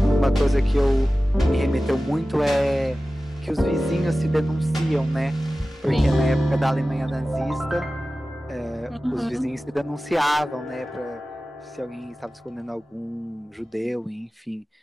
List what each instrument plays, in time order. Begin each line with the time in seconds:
Already playing: upright bass G1
0.00 grand piano G3 A#3
0.04 grand piano D4 F4
0.10 grand piano A4
0.35 brush sweep, snare, hi-hat pedal
1.34 grand piano G3 C4
1.40 upright bass D2, grand piano E4 F4, brush sweep, snare
1.46 grand piano A4
2.46 brush sweep, snare, hi-hat pedal
3.57 upright bass D#2, grand piano G3 C4 C#4 F4 A#4, brush sweep
4.75 brush sweep, snare, hi-hat pedal
5.59 muted upright bass stroke
5.87 grand piano D2
5.92 grand piano D3
5.97 upright bass D2, grand piano F3, kick, crash
6.02 grand piano C4
6.07 grand piano E4
6.12 grand piano G4
6.85 cymbal swell
7.25 grand piano C5
7.33 grand piano E5
7.41 grand piano G5
7.50 grand piano C6
7.60 grand piano E6
7.71 grand piano G6
7.82 grand piano C7